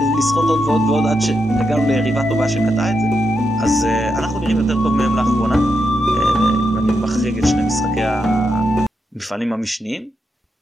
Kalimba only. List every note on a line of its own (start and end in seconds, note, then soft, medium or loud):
0.00 0.20 C#4 medium
0.42 0.58 E4 medium
0.69 1.01 A3 medium
1.23 1.39 F#4 medium
1.50 1.66 B3 medium
1.77 2.09 C#4 medium
2.31 2.47 E4 medium
2.58 2.89 A3 medium
3.12 3.27 F#4 medium
3.38 3.54 B3 medium
3.65 3.97 D4 medium
4.19 4.35 F#4 medium
4.46 4.77 A3 medium
4.99 5.15 F#4 medium
5.27 5.43 B3 medium
5.54 5.85 D4 medium
6.07 6.23 F#4 medium
6.34 6.66 A3 medium
6.89 7.05 F#4 medium
7.15 7.31 B3 medium
7.42 7.74 D4 medium
7.97 8.13 F#4 medium
8.24 8.55 A3 medium
8.77 8.87 F#4 medium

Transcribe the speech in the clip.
לסחוט עוד ועוד ועוד עד שהגענו ליריבה טובה שקטעה את זה. אז uh, אנחנו נראים יותר טוב מהם לאחרונה. ואני מחריג את שני משחקי המפעלים המשניים.